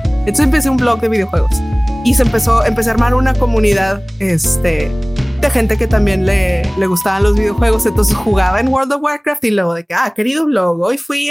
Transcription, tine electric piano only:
0.04 0.95 A3 medium
0.04 0.96 D4 medium
0.04 0.96 E4 medium
0.04 0.13 C5 medium
0.13 1.00 C#5 medium
1.50 1.75 A3 medium
1.50 1.76 D4 medium
1.50 1.76 E4 medium
1.50 1.77 A4 medium
1.87 2.55 A3 medium
1.87 2.55 D4 medium
1.87 2.56 E4 medium
1.87 2.56 C#5 medium
2.97 3.88 A#3 medium
2.97 3.89 F4 medium
2.97 3.89 A4 medium
2.97 3.89 C5 medium
4.43 4.68 A#3 medium
4.43 4.69 F4 medium
4.43 4.69 A4 medium
4.43 4.70 C5 loud
4.80 5.47 A#3 medium
4.80 5.48 F4 medium
4.80 5.48 A4 medium
4.80 5.49 D5 medium
5.39 5.53 F5 medium
5.54 5.74 G5 medium
5.75 6.10 A5 medium
5.89 6.80 B3 medium
5.89 6.81 E4 medium
5.89 6.81 F#4 medium
5.89 6.82 D#5 medium
7.36 7.61 B3 medium
7.36 7.61 E4 medium
7.36 7.62 F#4 medium
7.36 7.62 E5 medium
7.72 8.40 B3 medium
7.72 8.41 E4 medium
7.72 8.41 F#4 medium
7.72 8.41 C#5 medium

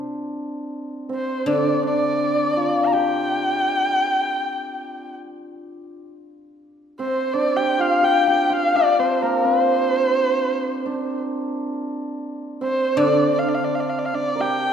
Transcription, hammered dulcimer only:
0.00 1.09 C4 medium
0.00 1.46 D4 medium
0.00 0.27 F4 medium
1.09 5.09 C4 medium
1.46 1.83 D4 medium
1.83 5.56 D4 medium
2.57 5.93 F4 medium
2.93 6.07 G4 medium
6.99 8.99 C4 medium
7.34 8.74 D4 medium
7.56 8.02 G4 medium
7.79 8.50 F4 medium
8.02 8.27 G4 medium
8.27 11.41 G4 medium
8.50 11.87 F4 medium
8.75 10.85 D4 medium
8.99 9.44 C4 medium
9.22 13.51 A#3 medium
9.45 12.61 C4 medium
10.86 12.96 D4 medium
12.61 14.73 C4 medium
12.96 14.13 D4 medium
14.14 14.73 D4 medium
14.35 14.73 A#4 medium
14.40 14.73 G4 medium

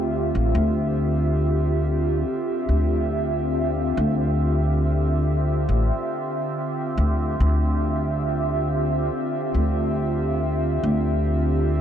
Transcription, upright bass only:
0.00 0.31 D2 medium
0.35 0.52 A1 medium
0.55 2.22 D2 medium
2.69 3.94 D2 medium
3.97 5.65 D2 medium
5.69 5.89 A1 medium
6.98 7.36 D2 medium
7.40 9.08 D2 medium
9.54 10.79 D2 medium
10.84 11.80 D2 medium

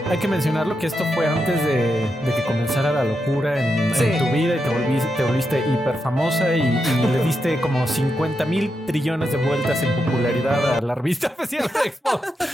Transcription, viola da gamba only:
0.07 0.31 C3 medium
0.29 0.73 A2 medium
0.92 1.14 E3 medium
1.15 1.39 D3 medium
1.38 1.60 E3 medium
1.59 1.81 D3 medium
1.80 2.26 C3 medium
2.25 2.45 D3 medium
2.45 2.71 C3 medium
2.69 2.90 D3 medium
2.90 3.31 C3 medium
3.55 3.96 E3 medium
3.99 4.26 E3 medium
4.28 4.42 B2 medium
4.42 4.58 C3 medium
4.57 4.73 D3 medium
4.72 4.78 B2 medium
4.79 4.87 B2 medium
4.85 5.14 A2 medium
5.14 5.31 D3 medium
5.29 5.52 C3 medium
5.52 5.93 A2 medium
6.18 6.58 E3 medium
6.61 6.78 E3 loud
6.76 6.90 F#3 medium
6.91 7.08 D3 medium
7.06 7.49 C3 medium
7.50 7.67 C3 medium
7.66 7.92 B2 medium
7.93 8.97 A2 medium
9.20 9.44 B2 medium
9.43 9.63 C3 medium
9.63 10.08 E3 medium
10.07 10.29 B2 medium
10.30 10.40 C3 medium
10.50 10.79 D3 loud

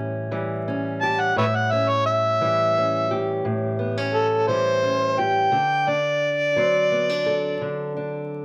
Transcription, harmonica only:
1.02 1.21 A5 medium
1.20 1.35 F#5 medium
1.38 1.45 B4 medium
1.38 1.45 C#5 medium
1.38 1.57 E5 medium
1.55 1.73 F#5 medium
1.71 1.90 E5 medium
1.89 2.05 C#5 medium
2.06 3.41 E5 medium
4.13 4.47 A4 medium
4.47 5.21 C5 medium
5.20 5.90 G5 medium
5.89 7.93 D5 medium

